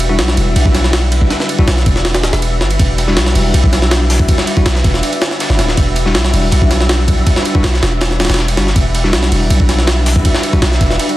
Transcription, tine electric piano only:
0.09 1.56 G3 medium
0.09 1.56 D4 medium
0.09 1.56 E4 medium
0.09 1.56 F#4 loud
1.59 1.68 G3 medium
1.59 1.68 D4 medium
1.59 1.68 E4 medium
1.59 1.68 F#4 medium
3.08 4.54 G3 medium
3.08 4.54 D4 medium
3.08 4.54 E4 medium
3.08 4.54 F#4 medium
4.57 4.66 G3 medium
4.57 4.66 D4 medium
4.57 4.66 E4 medium
4.57 4.66 F#4 medium
6.06 7.53 G3 medium
6.06 7.53 D4 medium
6.06 7.53 E4 medium
6.06 7.53 F#4 medium
7.55 7.64 G3 medium
7.55 7.64 D4 medium
7.55 7.64 E4 medium
7.55 7.64 F#4 medium
8.20 8.30 G3 medium
8.20 8.30 D4 medium
8.20 8.30 E4 medium
8.20 8.30 F#4 medium
8.57 8.67 G3 medium
8.57 8.67 D4 medium
8.57 8.67 E4 medium
8.57 8.67 F#4 loud
9.04 10.51 G3 medium
9.04 10.51 D4 medium
9.04 10.51 E4 medium
9.04 10.51 F#4 medium
10.53 10.62 G3 medium
10.53 10.62 D4 medium
10.53 10.62 E4 medium
10.53 10.62 F#4 medium

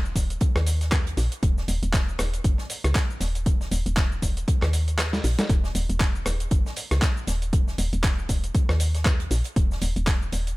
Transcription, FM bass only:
0.00 0.12 D#1 loud
0.16 0.36 D#1 medium
0.56 1.14 D#2 loud
1.17 1.29 A#1 loud
1.43 1.63 D#1 loud
1.68 1.80 D#1 loud
1.83 2.15 D#1 loud
2.19 2.40 D#1 medium
2.44 2.56 F#1 medium
2.84 2.93 C#2 loud
3.21 3.68 D#1 medium
3.71 3.83 D#1 loud
3.86 4.19 D#1 loud
4.22 4.43 D#1 medium
4.62 5.20 D#2 medium
5.24 5.35 A#1 loud
5.50 5.70 D#1 loud
5.75 5.86 D#1 loud
5.89 6.22 D#1 loud
6.26 6.47 D#1 medium
6.51 6.63 F#1 medium
6.91 7.00 C#2 loud
7.27 7.75 D#1 loud
7.78 7.90 D#1 loud
7.93 8.25 D#1 loud
8.29 8.50 D#1 medium
8.69 9.27 D#2 medium
9.31 9.42 A#1 loud
9.56 9.77 D#1 loud
9.82 9.93 D#1 loud
9.96 10.29 D#1 loud
10.33 10.53 D#1 medium

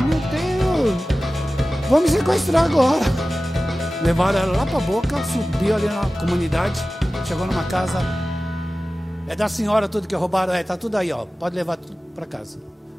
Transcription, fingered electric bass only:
0.12 0.93 A1 medium
1.10 1.92 C#2 medium
2.08 2.90 F#2 medium
3.06 3.88 E2 medium
4.05 4.87 A1 medium
5.04 5.86 E2 medium
6.02 6.85 E1 medium
7.02 7.22 B1 medium
7.25 7.48 G#1 medium
7.50 7.73 F#1 medium
7.75 7.97 E1 medium
8.00 12.28 E2 medium

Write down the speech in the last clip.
Meu Deus, vão me sequestrar agora. Levaram ela lá para a boca, subiu ali na comunidade, chegou numa casa. É da senhora tudo que roubaram, é, está tudo aí, ó, pode levar tudo para casa.